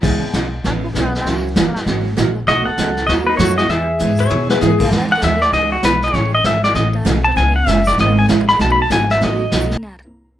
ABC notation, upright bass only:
X:1
M:4/4
L:1/8
Q:"Swing" 1/4=196
K:E
V:1 name="Upright bass" clef=bass
C,, z B,,,2 A,,,2 B,,,2 | C,,2 F,,, z G,,,2 ^A,,,2 | B,,, z C,,2 D,,2 F,,2 | E,,2 G,,2 B,,2 G,,2 |
E,,2 D,,2 C,,2 B,,,2 | A,,,2 G,,,2 A,,,2 B,,,2 | C,,2 F,,,2 G,,,2 A,,,2 | B,,,2 G,,,2 A,,,2 B,,,2 |]